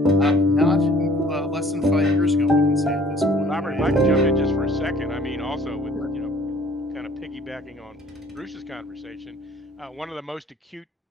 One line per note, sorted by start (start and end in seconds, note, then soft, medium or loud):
0.00 2.44 F#4 soft
0.00 2.44 D5 medium
0.05 1.78 G2 soft
0.61 1.78 E3 soft
1.19 1.80 E4 soft
1.83 3.85 G2 soft
2.50 3.92 D3 soft
2.50 2.82 G5 soft
2.86 3.18 F5 soft
3.21 3.94 G3 soft
3.21 3.92 E5 soft
3.79 7.95 C2 soft
3.86 8.03 G2 soft
3.93 8.10 C3 soft
3.93 8.12 C5 soft
4.01 8.17 G3 soft
4.08 8.24 E4 soft
4.15 8.32 G4 soft